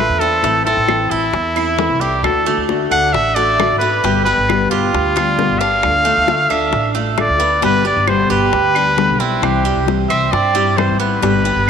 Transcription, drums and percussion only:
0.44 high bongo
0.66 high bongo
0.88 high bongo, claves
1.11 high bongo
1.34 high bongo
1.57 claves
1.79 high bongo, low bongo
2.01 high bongo
2.24 high bongo, claves
2.47 high bongo
2.69 high bongo
2.92 high bongo, claves
3.14 high bongo
3.38 high bongo
3.60 high bongo, low bongo, claves
4.05 high bongo
4.27 high bongo
4.49 high bongo, claves
4.73 high bongo
4.95 high bongo
5.17 high bongo, claves
5.39 low bongo
5.61 low bongo
5.83 high bongo, claves
6.06 high bongo
6.28 high bongo
6.50 high bongo, claves
6.73 high bongo
6.95 high bongo
7.18 high bongo, low bongo, claves
7.63 high bongo
7.85 high bongo
8.07 high bongo, claves
8.30 high bongo
8.53 high bongo
8.75 claves
8.98 high bongo, low bongo
9.21 high bongo
9.43 high bongo, claves
9.65 high bongo
9.88 high bongo
10.10 high bongo, claves
10.33 high bongo
10.56 high bongo
10.78 high bongo, low bongo, claves
11.23 high bongo
11.46 high bongo

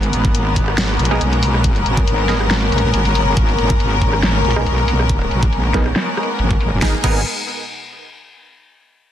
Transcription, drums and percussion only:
0.03 closed hi-hat
0.13 closed hi-hat
0.25 kick
0.35 closed hi-hat
0.56 kick, closed hi-hat
0.68 cross-stick
0.78 snare, closed hi-hat
0.99 closed hi-hat
1.05 closed hi-hat
1.11 cross-stick
1.21 closed hi-hat
1.33 closed hi-hat
1.43 open hi-hat
1.54 cross-stick
1.64 kick, closed hi-hat
1.76 closed hi-hat
1.86 closed hi-hat
1.97 kick
2.07 closed hi-hat
2.29 snare, closed hi-hat
2.41 cross-stick
2.51 snare, closed hi-hat
2.72 closed hi-hat
2.78 closed hi-hat
2.94 closed hi-hat
3.05 closed hi-hat
3.15 open hi-hat
3.37 kick, closed hi-hat
3.49 closed hi-hat
3.58 closed hi-hat
3.70 kick
3.80 closed hi-hat
4.02 kick, closed hi-hat
4.13 cross-stick
4.23 snare, closed hi-hat
4.45 closed hi-hat
4.51 closed hi-hat
4.56 cross-stick
4.66 closed hi-hat
4.78 closed hi-hat
4.88 open hi-hat
5.00 cross-stick
5.09 kick, closed hi-hat
5.21 closed hi-hat
5.31 closed hi-hat
5.43 kick
5.53 closed hi-hat
5.74 kick, snare, closed hi-hat
5.86 cross-stick
5.96 snare, closed hi-hat
6.17 cross-stick, closed hi-hat
6.23 closed hi-hat
6.39 closed hi-hat
6.50 kick, closed hi-hat
6.61 open hi-hat
6.82 kick, snare
7.04 kick, crash

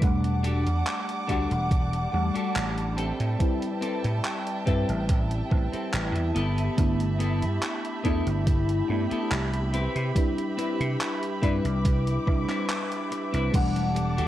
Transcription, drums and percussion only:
0.02 kick, closed hi-hat
0.24 closed hi-hat
0.44 closed hi-hat
0.67 closed hi-hat
0.87 clap, closed hi-hat
1.09 closed hi-hat
1.29 kick, closed hi-hat
1.51 closed hi-hat
1.71 kick, closed hi-hat
1.93 closed hi-hat
2.36 closed hi-hat
2.56 clap, closed hi-hat
2.78 closed hi-hat
2.98 closed hi-hat
3.20 closed hi-hat
3.40 kick, closed hi-hat
3.62 closed hi-hat
3.82 closed hi-hat
4.04 closed hi-hat
4.25 clap, closed hi-hat
4.47 closed hi-hat
4.67 kick, closed hi-hat
4.89 closed hi-hat
5.09 kick, closed hi-hat
5.31 closed hi-hat
5.51 kick
5.73 closed hi-hat
5.93 clap, closed hi-hat
6.16 closed hi-hat
6.36 closed hi-hat
6.58 closed hi-hat
6.78 kick, closed hi-hat
7.00 closed hi-hat
7.20 closed hi-hat
7.42 closed hi-hat
7.63 clap, closed hi-hat
7.85 closed hi-hat
8.05 kick, closed hi-hat
8.27 closed hi-hat
8.47 kick, closed hi-hat
8.69 closed hi-hat
9.11 closed hi-hat
9.32 clap, closed hi-hat
9.54 closed hi-hat
9.74 closed hi-hat
9.96 closed hi-hat
10.16 kick, closed hi-hat
10.38 closed hi-hat
10.59 closed hi-hat
10.81 closed hi-hat
11.01 clap, closed hi-hat
11.23 closed hi-hat
11.43 kick, closed hi-hat
11.65 closed hi-hat
11.85 kick, closed hi-hat
12.07 closed hi-hat
12.27 kick
12.49 clap, closed hi-hat
12.70 clap, closed hi-hat
12.92 closed hi-hat
13.12 closed hi-hat
13.34 closed hi-hat
13.54 kick, closed hi-hat, crash
13.76 closed hi-hat
13.96 closed hi-hat
14.18 closed hi-hat

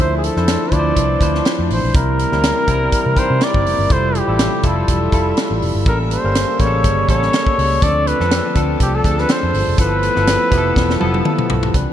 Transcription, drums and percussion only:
0.24 closed hi-hat
0.36 snare
0.48 snare, closed hi-hat
0.72 kick, closed hi-hat
0.96 kick, closed hi-hat
1.21 kick, closed hi-hat
1.35 snare
1.45 snare, closed hi-hat
1.70 open hi-hat
1.94 kick, closed hi-hat
2.19 closed hi-hat
2.32 snare
2.43 snare, closed hi-hat
2.68 kick, closed hi-hat
2.92 kick, closed hi-hat
3.17 kick, closed hi-hat
3.41 snare, closed hi-hat
3.54 kick
3.66 open hi-hat
3.90 kick, closed hi-hat
4.15 closed hi-hat
4.39 snare, closed hi-hat
4.63 kick, closed hi-hat
4.88 kick, closed hi-hat
5.12 kick, closed hi-hat
5.37 snare, closed hi-hat
5.62 open hi-hat
5.86 kick, closed hi-hat
6.11 closed hi-hat
6.35 snare, closed hi-hat
6.59 kick, closed hi-hat
6.84 kick, closed hi-hat
7.09 kick, closed hi-hat
7.23 snare
7.33 snare, closed hi-hat
7.46 kick
7.59 open hi-hat
7.82 kick, closed hi-hat
8.07 closed hi-hat
8.20 snare
8.31 snare, closed hi-hat
8.55 kick, closed hi-hat
8.80 kick, closed hi-hat
9.04 kick, closed hi-hat
9.18 snare
9.29 snare, closed hi-hat
9.54 open hi-hat
9.78 kick, closed hi-hat
10.03 closed hi-hat
10.16 snare
10.27 snare, closed hi-hat
10.52 kick, closed hi-hat
10.76 kick, snare
10.90 snare
11.01 high tom
11.14 high tom
11.25 mid tom
11.39 mid tom
11.50 floor tom
11.63 floor tom
11.74 kick, closed hi-hat

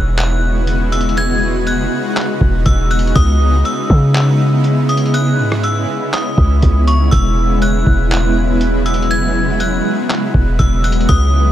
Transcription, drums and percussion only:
0.18 clap, closed hi-hat
0.67 closed hi-hat
0.92 closed hi-hat
1.01 closed hi-hat
1.09 closed hi-hat
1.17 closed hi-hat
1.67 closed hi-hat
2.16 clap, closed hi-hat
2.41 kick
2.66 kick, closed hi-hat
2.91 closed hi-hat
2.99 closed hi-hat
3.07 closed hi-hat
3.16 kick, closed hi-hat
3.65 closed hi-hat
3.90 kick
4.15 clap, closed hi-hat
4.64 closed hi-hat
4.89 closed hi-hat
4.97 closed hi-hat
5.06 closed hi-hat
5.14 closed hi-hat
5.52 cross-stick
5.63 closed hi-hat
6.13 clap, closed hi-hat
6.38 kick
6.62 kick, closed hi-hat
6.87 closed hi-hat
7.12 kick, closed hi-hat
7.62 closed hi-hat
7.87 kick
8.11 clap, closed hi-hat
8.61 closed hi-hat
8.86 closed hi-hat
8.94 closed hi-hat
9.02 closed hi-hat
9.11 closed hi-hat
9.60 closed hi-hat
10.10 clap, closed hi-hat
10.34 kick
10.59 kick, closed hi-hat
10.84 closed hi-hat
10.92 closed hi-hat
11.01 closed hi-hat
11.09 kick, closed hi-hat

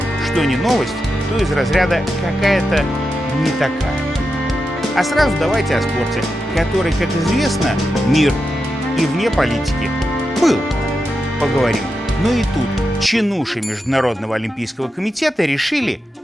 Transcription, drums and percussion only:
0.01 ride
0.18 ride
0.35 ride
0.53 ride
0.70 snare, clap, ride
0.87 ride
1.04 kick, ride
1.21 snare, ride
1.39 kick, ride
1.73 kick, ride
1.90 ride
2.08 snare, clap, ride
2.43 ride
2.60 ride
2.77 kick, ride
2.95 ride
3.11 ride
3.29 ride
3.46 snare, clap, ride
3.64 ride
3.80 kick, ride
3.98 ride
4.15 kick, ride
4.33 ride
4.50 kick, ride
4.67 ride
4.84 snare, clap, ride
5.01 ride
5.19 kick, ride
5.36 ride
5.54 ride
5.72 ride
5.89 ride
6.06 ride
6.23 snare, clap, ride
6.40 ride
6.57 kick, ride
6.74 snare, ride
6.92 kick, snare
7.09 snare
7.26 snare
7.44 snare
7.60 snare
7.78 snare
7.95 snare
8.13 snare
8.30 kick, hi-hat pedal, ride
8.47 ride
8.64 ride
8.82 ride
8.99 snare, clap, ride
9.33 kick, ride
9.51 ride
9.68 kick, ride
9.85 ride
10.02 kick, ride
10.19 ride
10.37 snare, clap, ride
10.71 kick, ride
10.88 ride
11.05 ride
11.23 ride
11.40 ride
11.58 ride
11.74 snare, clap, ride
11.92 ride
12.09 kick, ride
12.25 snare, ride
12.43 kick, ride
12.61 ride
12.78 kick, ride
12.95 ride

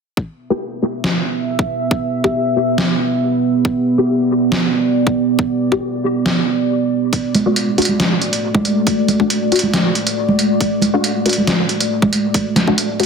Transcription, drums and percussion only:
0.17 kick
1.04 snare
1.59 kick
1.91 kick
2.24 kick
2.78 snare
3.65 kick
4.52 snare
5.07 kick
5.39 kick
5.72 kick
6.26 snare
7.13 kick, closed hi-hat
7.35 closed hi-hat, high conga
7.56 closed hi-hat
7.78 closed hi-hat
7.82 closed hi-hat
7.85 closed hi-hat, high conga
8.00 snare, closed hi-hat
8.22 closed hi-hat
8.33 closed hi-hat
8.55 kick, high conga
8.65 closed hi-hat
8.87 kick, closed hi-hat
9.08 closed hi-hat, high conga
9.20 kick
9.30 closed hi-hat
9.52 closed hi-hat
9.56 closed hi-hat
9.59 closed hi-hat
9.63 high conga
9.74 snare, closed hi-hat
9.95 closed hi-hat
10.07 closed hi-hat
10.29 high conga
10.39 closed hi-hat
10.61 kick, closed hi-hat
10.82 closed hi-hat, high conga
11.04 closed hi-hat
11.26 closed hi-hat
11.29 closed hi-hat
11.33 closed hi-hat
11.38 high conga
11.47 snare, closed hi-hat
11.69 closed hi-hat
11.80 closed hi-hat
12.02 kick, high conga
12.13 closed hi-hat
12.34 kick, closed hi-hat
12.56 snare, closed hi-hat, high conga
12.68 kick
12.78 closed hi-hat
13.00 closed hi-hat

